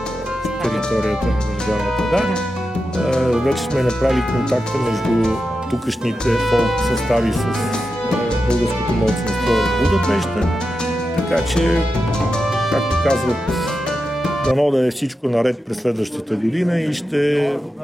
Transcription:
Already playing: upright bass F1, trumpet A4, cuban tres C5
0.06 high bongo, high conga, maracas
0.25 cuban tres F4, trumpet C5, high bongo, high conga, maracas
0.44 cuban tres C4, high bongo, high conga, maracas
0.63 upright bass C2, cuban tres A4, trumpet D5, high bongo, high conga, maracas
0.83 high bongo, high conga, maracas
1.02 cuban tres C4, high conga, maracas
1.21 upright bass B1, cuban tres A4, trumpet C5, high bongo, low bongo, high conga, maracas
1.41 high bongo, high conga, maracas
1.59 cuban tres B3, trumpet B4, high bongo, high conga, maracas
1.79 cuban tres D#4, high bongo, high conga, maracas
1.98 high bongo, high conga, maracas
2.17 upright bass F#2, cuban tres B3, high bongo, high conga, maracas
2.36 high bongo, high conga, maracas
2.55 cuban tres F#4, high conga, maracas
2.74 upright bass E2, high bongo, low bongo, high conga, maracas
2.93 trumpet E4, cuban tres B4, high bongo, high conga, maracas
3.12 high bongo, high conga, maracas
3.32 cuban tres D4, trumpet G#4, high bongo, high conga, maracas
3.51 cuban tres B3, high bongo, high conga, maracas
3.70 upright bass B1, cuban tres E4, trumpet B4, high bongo, high conga, maracas
3.90 high bongo, high conga, maracas
4.09 cuban tres B3, trumpet G#4, high conga, maracas
4.27 upright bass A1, cuban tres E4, high bongo, low bongo, high conga, maracas
4.47 trumpet A4, high bongo, high conga, maracas
4.66 cuban tres C4, high bongo, high conga, maracas
4.86 cuban tres E4, high bongo, high conga, maracas
5.05 high bongo, high conga, maracas
5.23 upright bass E2, cuban tres C4, high bongo, high conga, maracas
5.62 cuban tres A4
6.01 cuban tres C5
6.20 upright bass A1, trumpet B4, high bongo, high conga, maracas
6.40 cuban tres A4, high bongo, high conga, maracas
6.59 cuban tres C4, high bongo, high conga, maracas
6.77 upright bass C2, cuban tres A4, high bongo, high conga, maracas
6.97 trumpet A4, high bongo, high conga, maracas
7.16 cuban tres E4, trumpet F4, high conga, maracas
7.35 upright bass G#1, trumpet G4, high bongo, low bongo, high conga, maracas
7.54 cuban tres B3, trumpet G#4, high bongo, high conga, maracas
7.73 cuban tres B3, high bongo, high conga, maracas
7.93 violin section B4, high bongo, high conga, maracas
8.11 cuban tres D4, violin section G#4, high bongo, high conga, maracas
8.31 upright bass B1, violin section A4, cuban tres B4, high bongo, high conga, maracas
8.49 violin section B4, high bongo, high conga, maracas
8.69 cuban tres D4, violin section A4, high conga, maracas
8.88 upright bass B1, violin section G#4, high bongo, low bongo, high conga, maracas
9.08 cuban tres B3, high bongo, high conga, maracas
9.27 trumpet B4, high bongo, high conga, maracas
9.46 cuban tres F4, high bongo, high conga, maracas
9.65 cuban tres B3, high bongo, high conga, maracas
9.84 upright bass F2, cuban tres F4, high bongo, high conga, maracas
10.03 trumpet A4, high bongo, high conga, maracas
10.23 cuban tres D4, trumpet F4, high conga, maracas
10.41 upright bass E2, trumpet A4, high bongo, low bongo, high conga, maracas
10.61 cuban tres B3, trumpet B4, high bongo, high conga, maracas
10.79 cuban tres B3, high bongo, high conga, maracas
10.99 violin section E4, high bongo, high conga, maracas
11.18 cuban tres E4, violin section G#4, high bongo, high conga, maracas
11.37 upright bass B1, violin section A4, cuban tres B4, high bongo, high conga, maracas
11.56 violin section B4, high bongo, high conga, maracas
11.75 cuban tres E4, violin section G#4, maracas
11.94 upright bass A1, violin section E4, high bongo, low bongo, low conga, maracas
12.08 low conga
12.14 cuban tres C4, high bongo, maracas
12.20 low conga
12.33 trumpet D5, high bongo, high conga, maracas
12.52 cuban tres G4, high bongo, high conga, maracas
12.72 cuban tres C4, high bongo, high conga, maracas
12.90 upright bass E2, cuban tres G4, high bongo, high conga, maracas
13.09 trumpet C5, high bongo, high conga, maracas
13.28 cuban tres E4, trumpet A4, high conga, maracas
13.48 upright bass D2, trumpet B4, high bongo, low bongo, high conga, maracas
13.67 cuban tres D4, trumpet C5, high bongo, high conga, maracas
13.86 cuban tres D4, trumpet D5, high bongo, high conga, maracas
14.06 high bongo, high conga, maracas
14.24 cuban tres F4, high bongo, high conga, maracas
14.43 upright bass A1, cuban tres D5, high bongo, high conga, maracas

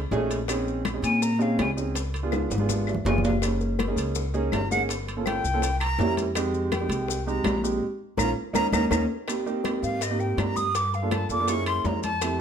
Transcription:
0.11 upright bass A#1, grand piano A3 C#4 D#4 G#4, high bongo, low bongo, high conga, low timbale, maracas
0.30 high bongo, high timbale, maracas
0.48 grand piano C4 C#4 D#4 G#4, high bongo, high conga, high timbale, claves, maracas
0.67 high bongo, high conga, maracas
0.85 high bongo, high conga, high timbale, low timbale, claves, maracas
0.93 grand piano C4 C#4 D#4 G#4
1.02 upright bass A#2, flute G#5, high conga, high timbale, maracas
1.22 flute A#5, high bongo, high conga, maracas
1.39 grand piano C4 C#4 D#4 G#4, flute F5, high conga, maracas
1.59 upright bass C#2, flute G#5, high bongo, low bongo, high conga, high timbale, low timbale, claves, maracas
1.77 grand piano C4 C#4 D#4 G#4, high bongo, maracas
1.95 high bongo, high conga, high timbale, maracas
2.14 high bongo, high conga, high timbale, maracas
2.23 grand piano B3 D4 F4 G#4
2.32 high bongo, high conga, high timbale, claves, maracas
2.50 upright bass G#1, high timbale, maracas
2.58 grand piano B3 D4 F4 G#4, high conga
2.69 high bongo, high conga, low timbale, maracas
2.87 high bongo, low timbale, claves, maracas
2.94 low conga
3.05 upright bass F#1, grand piano B3 D4 F4 G#4, flute G#5, high bongo, low bongo, low conga, low timbale, maracas
3.18 low conga
3.24 flute F5, high bongo, low timbale, maracas
3.30 low conga
3.42 grand piano A#3 C#4 D#4 G#4, high bongo, high conga, high timbale, claves, maracas
3.61 high bongo, high conga, maracas
3.79 high bongo, high conga, high timbale, low timbale, claves, maracas
3.88 grand piano A#3 C#4 D#4 G#4
3.96 upright bass C#2, high timbale, maracas
4.15 high bongo, high conga, maracas
4.34 grand piano A#3 C#4 D#4 G#4, high bongo, high conga, maracas
4.52 upright bass G1, flute A#5, high bongo, low bongo, high conga, high timbale, low timbale, claves, maracas
4.71 grand piano A#3 C#4 D#4 G#4, flute F#5, high bongo, high conga, maracas
4.89 high bongo, high timbale, maracas
5.07 high bongo, high conga, high timbale, maracas
5.17 grand piano A#3 C#4 F4 A4
5.25 flute G5, high bongo, high conga, high timbale, low timbale, claves, maracas
5.44 upright bass C2, high conga, maracas
5.54 grand piano A#3 C#4 F4 A4
5.62 high bongo, high conga, high timbale, maracas
5.79 flute A#5, high bongo, high conga, high timbale, claves, maracas
5.99 upright bass F2, grand piano A#3 C#4 E4 G4, high bongo, low bongo, high conga, low timbale, maracas
6.17 high bongo, high conga, high timbale, maracas
6.35 grand piano G#3 C4 D#4 G4, high bongo, high conga, high timbale, claves, maracas
6.54 high bongo, high conga, maracas
6.72 flute G5, high bongo, high conga, high timbale, low timbale, claves, maracas
6.81 grand piano G#3 C4 D#4 G4
6.89 upright bass C2, high conga, high timbale, maracas
7.08 high bongo, high conga, maracas
7.25 grand piano G#3 C4 D#4 G4, flute A#5, high bongo, high conga, maracas
7.44 upright bass A#1, high bongo, low bongo, high conga, high timbale, low timbale, claves, maracas
7.63 grand piano G#3 C4 D#4 G4, high bongo, maracas
8.17 upright bass A#1, grand piano A#3 C#4 F4, flute A#5, high bongo, high conga, high timbale, claves, maracas
8.53 upright bass D#2, grand piano A#3 C#4 D#4, flute A#5, high bongo, high conga, high timbale, claves, maracas
8.72 upright bass D#2, grand piano A#3 C#4 D#4, flute A#5, high bongo, high conga, high timbale, claves, maracas
8.91 upright bass D#2, grand piano A#3 C#4 D#4, flute A#5, high bongo, high conga, high timbale, claves, maracas
9.28 grand piano A#3 C4 D#4 G4, high bongo, high conga, high timbale, claves, maracas
9.46 grand piano A#3 C4 D#4 G4, high bongo, high conga, maracas
9.64 grand piano A#3 C4 D#4 G4, high bongo, high conga, high timbale, low timbale, claves, maracas
9.82 upright bass G#2, flute F5, high bongo, high conga, maracas
10.01 flute D#5, high bongo, high conga, high timbale, maracas
10.10 grand piano A#3 C4 D#4 G4
10.19 flute G5, high bongo, high conga, maracas
10.37 upright bass G2, flute A#5, high bongo, low bongo, high conga, high timbale, low timbale, claves, maracas
10.56 flute D#6, high conga, maracas
10.75 flute D6, high bongo, high conga, high timbale, maracas
10.93 flute F5, high bongo, high conga, maracas
11.02 grand piano A#3 D4 F4 A4
11.11 flute A5, high bongo, high conga, high timbale, low timbale, claves, maracas
11.29 upright bass F#2, grand piano A#3 D4 F4 A4, flute D6, high bongo, high conga, maracas
11.39 grand piano A#3 D4 F4 A4
11.48 grand piano A#3 C#4 E4 G#4, flute C#6, high bongo, high conga, high timbale, maracas
11.66 flute C6, high bongo, high conga, high timbale, claves, maracas
11.84 upright bass F2, flute A#5, high bongo, low bongo, high conga, low timbale, maracas
12.03 flute A5, high conga, high timbale, maracas
12.21 grand piano A3 C4 E4 G4, high bongo, high conga, high timbale, claves, maracas

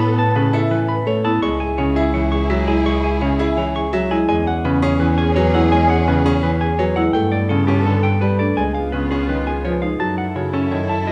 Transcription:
Already playing: double bass A2, string section B3 A4
0.00 grand piano B3, clean electric guitar B5
0.18 marimba B4, clean electric guitar A5
0.35 grand piano C#3, marimba C#4, clean electric guitar B4
0.53 grand piano E4, clean electric guitar A4, marimba E5
0.71 grand piano E3, clean electric guitar B4
0.89 marimba B4, clean electric guitar B5
1.07 grand piano A3, marimba C#5, clean electric guitar C#5
1.25 grand piano B3, marimba E4, clean electric guitar A5
1.42 double bass C#2, grand piano G#3, string section E4 G#4, clean electric guitar C#6
1.60 marimba G#4, clean electric guitar G#5
1.78 grand piano C#3, marimba C#4, clean electric guitar C#5
1.96 grand piano E4, clean electric guitar G#4, marimba E5
2.14 grand piano E3, clean electric guitar C#5
2.32 marimba G#4, clean electric guitar C#6
2.50 grand piano F#3, marimba C#5, clean electric guitar E5
2.68 grand piano G#3, marimba E4, clean electric guitar G#5
2.86 grand piano G#3, clean electric guitar C#6
3.03 marimba G#4, clean electric guitar G#5
3.21 grand piano C#3, marimba C#4, clean electric guitar C#5
3.39 grand piano E4, clean electric guitar G#4, marimba E5
3.57 grand piano E3, clean electric guitar C#5
3.75 marimba G#4, clean electric guitar C#6
3.93 grand piano F#3, marimba C#5, clean electric guitar E5
4.11 grand piano G#3, marimba E4, clean electric guitar G#5
4.28 double bass E2, grand piano G#3, string section C#4 G#4, clean electric guitar G#5
4.47 marimba G#4, clean electric guitar F#5
4.65 grand piano C#3, marimba C#4, clean electric guitar B4
4.82 grand piano C#4, clean electric guitar G#4, marimba C#5
5.00 grand piano E3, clean electric guitar B4
5.18 marimba G#4, clean electric guitar G#5
5.36 grand piano F#3, marimba B4, clean electric guitar C#5
5.54 grand piano G#3, marimba E4, clean electric guitar F#5
5.72 grand piano G#3, clean electric guitar G#5
5.89 marimba G#4, clean electric guitar F#5
6.07 grand piano C#3, marimba C#4, clean electric guitar B4
6.25 grand piano C#4, clean electric guitar G#4, marimba C#5
6.43 grand piano E3, clean electric guitar B4
6.61 marimba G#4, clean electric guitar G#5
6.79 grand piano F#3, marimba B4, clean electric guitar C#5
6.96 grand piano G#3, marimba E4, clean electric guitar F#5
7.13 double bass G2, grand piano A3, string section B3 A4, clean electric guitar G5
7.32 marimba A4, clean electric guitar D5
7.49 grand piano C#3, marimba C#4, clean electric guitar A4
7.67 grand piano C#4, clean electric guitar G4, marimba C#5
7.85 grand piano D3, clean electric guitar A4
8.03 marimba A4, clean electric guitar G5
8.21 grand piano G3, clean electric guitar B4, marimba B4
8.39 grand piano A3, marimba D4, clean electric guitar D5
8.57 double bass C#2, grand piano G#3, string section B3 F4, clean electric guitar G#5
8.74 marimba G#4, clean electric guitar F5
8.92 grand piano C#3, marimba C#4, clean electric guitar B4
9.11 grand piano C#4, clean electric guitar G#4, marimba C#5
9.29 grand piano D#3, clean electric guitar B4
9.47 marimba G#4, clean electric guitar G#5
9.65 grand piano F3, marimba B4, clean electric guitar C#5
9.82 grand piano G#3, marimba D#4, clean electric guitar F5
10.00 double bass F#2, grand piano F#3, marimba D#4, string section E4 A4, clean electric guitar A5
10.18 clean electric guitar F#5
10.35 grand piano C#3, marimba F#4, clean electric guitar C#5
10.53 grand piano C#4, marimba C#4, clean electric guitar A4
10.71 grand piano D#3, clean electric guitar C#5, marimba C#5
10.89 clean electric guitar A5
11.07 marimba F#4, clean electric guitar D#5

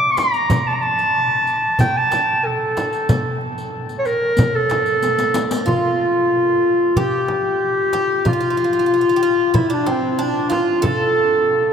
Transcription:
Already playing: clarinet D6
0.11 clarinet C#6
0.17 clarinet A#5, riq, darbuka tek, frame drum
0.34 riq, darbuka ka
0.50 riq, frame drum, darbuka dum
0.67 clarinet A5
0.73 clarinet A#5
0.81 clarinet A5, darbuka ka
0.99 riq, darbuka ka
1.30 darbuka ka
1.47 riq
1.79 clarinet G5, riq, darbuka dum, frame drum
1.97 clarinet A5
2.11 riq, darbuka tek, frame drum
2.28 darbuka ka
2.45 clarinet A4
2.77 riq, darbuka tek, frame drum
2.93 riq, darbuka ka
3.09 riq, darbuka dum, frame drum
3.41 darbuka ka
3.58 riq
3.89 riq, darbuka ka
3.99 clarinet C#5
4.05 clarinet A#4, riq
4.37 riq, frame drum, darbuka dum
4.55 clarinet A4
4.69 riq, darbuka tek, frame drum
4.86 riq, darbuka ka
5.02 riq, darbuka tek
5.18 riq, darbuka ka
5.34 riq, darbuka tek, frame drum
5.51 riq, darbuka ka
5.66 bouzouki F4, clarinet F4, frame drum, darbuka dum
6.00 darbuka ka
6.96 bouzouki G4, clarinet G4, darbuka dum, frame drum
7.28 darbuka tek, frame drum
7.93 bouzouki G4, darbuka tek, frame drum
8.25 bouzouki F4, clarinet F4, frame drum, darbuka dum
8.33 bouzouki F4
8.41 bouzouki F4
8.50 bouzouki F4
8.57 bouzouki F4, darbuka ka
8.64 bouzouki F4
8.73 bouzouki F4
8.79 bouzouki F4
8.86 bouzouki F4
8.94 bouzouki F4
9.01 bouzouki F4
9.09 bouzouki F4
9.16 bouzouki G4
9.23 bouzouki F4
9.54 bouzouki E4, clarinet E4, frame drum, darbuka dum
9.70 bouzouki D4, clarinet D4
9.87 bouzouki C4, darbuka tek, frame drum
9.91 clarinet C4
10.19 bouzouki D4, clarinet D4
10.50 bouzouki F4, clarinet F4, darbuka tek, frame drum
10.82 bouzouki A4, clarinet A4, darbuka dum, frame drum
11.16 darbuka ka

